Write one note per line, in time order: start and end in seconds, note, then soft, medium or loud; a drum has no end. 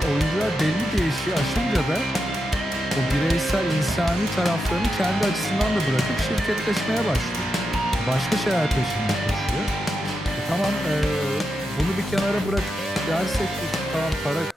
0.02 0.20 G1 medium
0.02 0.21 G2 loud
0.02 0.21 D3 loud
0.02 0.23 G3 medium
0.02 0.22 C5 medium
0.02 kick medium
0.02 ride medium
0.21 0.38 G2 loud
0.21 0.40 G2 medium
0.21 0.41 D3 loud
0.21 0.43 G3 loud
0.21 0.41 D5 loud
0.21 kick loud
0.21 ride loud
0.41 0.59 G1 medium
0.41 0.60 G2 medium
0.41 0.61 D3 loud
0.41 0.62 G3 medium
0.41 0.60 C5 medium
0.41 ride medium
0.59 0.78 G1 loud
0.59 0.80 G2 medium
0.59 0.80 D3 medium
0.59 0.82 G3 medium
0.59 0.87 D5 medium
0.59 snare loud
0.59 ride loud
0.80 0.97 G1 medium
0.80 0.98 G2 medium
0.80 0.99 D3 loud
0.80 1.01 G3 loud
0.80 ride medium
0.89 snare soft
0.98 1.33 C2 loud
0.98 1.18 C3 loud
0.98 1.19 G3 loud
0.98 1.19 C4 loud
0.98 kick loud
0.98 ride loud
1.18 1.37 C3 medium
1.18 1.38 G3 loud
1.18 1.38 C4 loud
1.18 ride medium
1.28 snare soft
1.36 1.55 C2 loud
1.36 1.56 C3 medium
1.36 1.57 G3 loud
1.36 1.57 C4 loud
1.36 snare loud
1.36 ride medium
1.55 1.74 C2 loud
1.55 1.74 C3 medium
1.55 1.74 G3 medium
1.55 1.76 C4 loud
1.55 1.78 F5 loud
1.55 kick medium
1.55 ride medium
1.75 1.94 C3 medium
1.75 1.93 C3 loud
1.75 1.95 G3 loud
1.75 1.96 C4 loud
1.75 2.14 G5 loud
1.75 kick loud
1.75 ride loud
1.95 2.13 C2 medium
1.95 2.13 C3 medium
1.95 2.15 G3 medium
1.95 2.16 C4 medium
1.95 ride medium
2.14 2.32 C2 loud
2.14 2.33 C3 medium
2.14 2.34 G3 loud
2.14 2.35 C4 medium
2.14 2.55 F5 loud
2.14 snare loud
2.14 ride loud
2.34 2.52 C2 medium
2.34 2.53 C3 medium
2.34 2.53 G3 loud
2.34 2.55 C4 loud
2.34 ride medium
2.52 2.88 C2 loud
2.52 2.72 C3 medium
2.52 2.72 G3 loud
2.52 2.74 C4 loud
2.52 3.07 D#5 loud
2.52 kick loud
2.52 ride loud
2.72 2.92 C3 medium
2.72 2.92 G3 medium
2.72 2.94 C4 medium
2.72 ride medium
2.91 3.10 C2 medium
2.91 3.10 C3 loud
2.91 3.10 G3 loud
2.91 3.12 C4 loud
2.91 snare loud
2.91 ride loud
3.10 3.29 C2 loud
3.10 3.29 C3 loud
3.10 3.30 G3 loud
3.10 3.31 C4 loud
3.10 3.85 C5 medium
3.10 kick medium
3.10 ride medium
3.30 3.48 C3 loud
3.30 3.48 C3 medium
3.30 3.49 G3 medium
3.30 3.51 C4 loud
3.30 kick loud
3.30 ride loud
3.49 3.67 C2 medium
3.49 3.68 C3 loud
3.49 3.68 G3 medium
3.49 3.70 C4 loud
3.49 kick medium
3.49 ride medium
3.69 3.87 C2 medium
3.69 3.87 C3 medium
3.69 3.88 G3 loud
3.69 3.89 C4 loud
3.69 snare medium
3.88 4.06 G1 medium
3.88 4.07 C3 medium
3.88 4.07 G3 medium
3.88 7.19 C4 loud
3.88 floor tom loud
4.07 4.42 G#1 loud
4.07 4.26 G#2 medium
4.07 4.26 D#3 medium
4.07 4.27 G#3 loud
4.07 kick loud
4.07 crash loud
4.27 4.46 G#2 medium
4.27 4.46 D#3 medium
4.27 4.47 G#3 loud
4.27 ride medium
4.46 4.64 G#1 medium
4.46 4.65 G#2 medium
4.46 4.65 D#3 loud
4.46 4.67 G#3 loud
4.46 snare loud
4.46 ride medium
4.65 4.83 G#1 loud
4.65 4.83 G#2 medium
4.65 4.84 D#3 medium
4.65 4.85 G#3 loud
4.65 kick medium
4.65 ride medium
4.69 4.87 G#5 loud
4.85 5.02 G#2 loud
4.85 5.03 D#3 loud
4.85 5.04 G#3 loud
4.85 5.46 G5 loud
4.85 kick loud
4.85 ride loud
5.03 5.22 G#1 loud
5.03 5.22 G#2 medium
5.03 5.23 D#3 medium
5.03 5.23 G#3 loud
5.03 ride medium
5.23 5.41 G#1 loud
5.23 5.41 G#2 medium
5.23 5.42 D#3 loud
5.23 5.43 G#3 loud
5.23 snare loud
5.23 ride loud
5.42 5.60 G#1 medium
5.42 5.61 G#2 medium
5.42 5.62 D#3 medium
5.42 5.63 G#3 loud
5.42 5.64 F5 loud
5.42 ride medium
5.61 5.96 G#1 medium
5.61 5.80 G#2 medium
5.61 5.81 D#3 loud
5.61 5.81 G#3 loud
5.61 5.81 D#5 loud
5.61 kick loud
5.61 ride loud
5.80 6.00 G#2 medium
5.80 6.01 D#3 loud
5.80 6.01 G#3 loud
5.80 6.22 D#5 medium
5.80 ride medium
5.99 6.18 G#1 medium
5.99 6.19 G#2 medium
5.99 6.20 D#3 loud
5.99 6.20 G#3 loud
5.99 snare loud
5.99 ride loud
6.19 6.37 G#1 loud
6.19 6.38 G#2 medium
6.19 6.38 D#3 medium
6.19 6.39 G#3 loud
6.19 kick medium
6.19 ride medium
6.23 6.39 C5 medium
6.38 6.56 G#2 loud
6.38 6.57 G#2 loud
6.38 6.58 D#3 loud
6.38 6.59 G#3 loud
6.38 6.60 D5 medium
6.38 kick loud
6.38 ride loud
6.58 6.76 G#1 medium
6.58 6.77 G#2 medium
6.58 6.79 D#3 loud
6.58 6.79 G#3 loud
6.58 6.81 C5 medium
6.58 ride medium
6.76 6.96 G#1 medium
6.76 6.97 G#2 medium
6.76 6.98 D#3 medium
6.76 6.99 G#3 medium
6.76 snare loud
6.76 ride loud
6.81 7.09 D5 medium
6.96 7.15 G#1 medium
6.96 7.17 G#2 medium
6.96 7.17 D#3 medium
6.96 7.17 G#3 medium
6.96 ride loud
7.15 7.51 A#1 loud
7.15 7.36 A#2 medium
7.15 kick loud
7.15 ride loud
7.19 7.37 F3 loud
7.19 7.38 A#3 loud
7.34 7.56 A#2 medium
7.34 7.57 F3 loud
7.34 ride medium
7.39 7.58 A#3 loud
7.54 7.73 A#1 medium
7.54 7.75 A#2 medium
7.54 7.76 F3 loud
7.54 snare loud
7.54 ride loud
7.58 7.77 A#3 loud
7.73 7.92 A#1 loud
7.73 7.94 A#2 medium
7.73 7.95 F3 medium
7.73 7.95 A#5 loud
7.73 kick medium
7.73 ride medium
7.78 7.96 A#3 medium
7.93 8.11 A#2 loud
7.93 8.14 A#2 loud
7.93 8.14 F3 loud
7.93 8.15 A#3 loud
7.93 8.53 G5 loud
7.93 kick loud
7.93 ride loud
8.12 8.32 A#1 medium
8.12 8.33 A#2 medium
8.12 8.34 F3 medium
8.12 8.34 A#3 loud
8.12 ride medium
8.32 8.51 A#1 loud
8.32 8.52 A#2 medium
8.32 8.53 F3 loud
8.32 8.53 A#3 loud
8.32 snare loud
8.32 ride loud
8.51 8.70 A#1 medium
8.51 8.71 A#2 medium
8.51 8.72 F3 medium
8.51 8.72 A#3 medium
8.51 9.13 F5 loud
8.51 ride medium
8.71 9.06 G1 loud
8.71 8.91 G2 medium
8.71 8.92 D3 loud
8.71 8.93 G3 loud
8.71 kick loud
8.71 ride loud
8.90 9.10 G2 loud
8.90 9.11 D3 loud
8.90 9.12 G3 loud
8.90 ride medium
9.09 9.28 G1 medium
9.09 9.30 G2 loud
9.09 9.30 D3 loud
9.09 9.31 G3 loud
9.09 snare loud
9.09 ride medium
9.15 9.33 D5 medium
9.29 9.47 G1 loud
9.29 9.50 G2 loud
9.29 9.50 D3 loud
9.29 9.51 G3 loud
9.29 10.04 G5 medium
9.29 kick medium
9.29 ride medium
9.48 9.66 G2 loud
9.48 9.68 G2 loud
9.48 9.69 D3 loud
9.48 9.70 G3 loud
9.48 kick loud
9.48 ride loud
9.68 9.86 G1 medium
9.68 9.87 G2 medium
9.68 9.88 D3 medium
9.68 9.89 G3 medium
9.68 kick medium
9.68 ride medium
9.87 10.05 G1 medium
9.87 10.07 G2 medium
9.87 10.08 D3 medium
9.87 10.09 G3 medium
9.87 snare loud
9.87 ride loud
10.07 10.25 G1 medium
10.07 10.26 G2 medium
10.07 10.27 D3 loud
10.07 10.27 G3 medium
10.07 snare medium
10.26 10.62 G1 medium
10.26 10.66 G2 medium
10.26 10.66 D3 loud
10.26 10.66 G3 loud
10.26 10.84 D5 loud
10.26 kick loud
10.26 open hi-hat medium
10.45 open hi-hat medium
10.64 11.02 C2 medium
10.64 11.04 C3 loud
10.64 11.04 G3 loud
10.64 11.05 C4 loud
10.64 snare medium
10.64 open hi-hat medium
10.84 11.04 D5 medium
10.84 open hi-hat medium
11.03 11.40 G2 loud
11.03 11.43 G3 medium
11.03 11.43 D4 medium
11.03 11.22 C5 medium
11.03 kick loud
11.03 open hi-hat medium
11.07 11.44 G4 loud
11.12 snare soft
11.21 11.61 C5 medium
11.21 open hi-hat medium
11.40 11.79 C2 loud
11.40 11.82 C3 medium
11.40 snare loud
11.40 open hi-hat medium
11.45 11.82 G3 loud
11.45 11.83 C4 loud
11.59 open hi-hat medium
11.80 11.99 G1 medium
11.80 12.01 G2 medium
11.80 12.01 D3 medium
11.80 12.02 G3 loud
11.80 kick loud
11.80 open hi-hat medium
11.99 12.19 G1 medium
11.99 12.17 G2 medium
11.99 open hi-hat medium
12.03 12.18 D3 medium
12.18 12.39 C2 medium
12.18 12.39 C3 loud
12.18 12.40 G3 loud
12.18 snare loud
12.18 open hi-hat medium
12.22 12.40 C4 loud
12.38 12.57 G1 medium
12.38 12.56 G2 medium
12.38 12.56 D3 medium
12.38 open hi-hat medium
12.57 12.94 G2 loud
12.57 12.97 G3 medium
12.57 12.97 D4 loud
12.57 12.98 G4 loud
12.57 kick loud
12.57 open hi-hat medium
12.77 13.23 D5 loud
12.77 open hi-hat medium
12.96 13.34 C#2 loud
12.96 13.35 C#3 medium
12.96 13.36 G#3 loud
12.96 13.36 C#4 loud
12.96 snare loud
12.96 open hi-hat medium
13.15 open hi-hat medium
13.23 13.35 C5 loud
13.34 13.72 G1 loud
13.34 13.74 G2 medium
13.34 13.73 D3 medium
13.34 13.73 G3 loud
13.34 kick loud
13.34 open hi-hat medium
13.39 13.57 F5 loud
13.54 open hi-hat medium
13.59 13.76 D5 medium
13.74 14.11 C2 loud
13.74 14.13 C3 loud
13.74 14.11 G3 loud
13.74 14.12 C4 loud
13.74 snare loud
13.74 open hi-hat medium
13.79 13.96 C5 medium
13.93 14.51 A#4 loud
13.93 open hi-hat medium
14.12 14.49 G2 loud
14.12 14.50 G3 medium
14.12 14.51 D4 medium
14.12 14.51 G4 loud
14.12 kick loud
14.12 open hi-hat medium
14.31 open hi-hat medium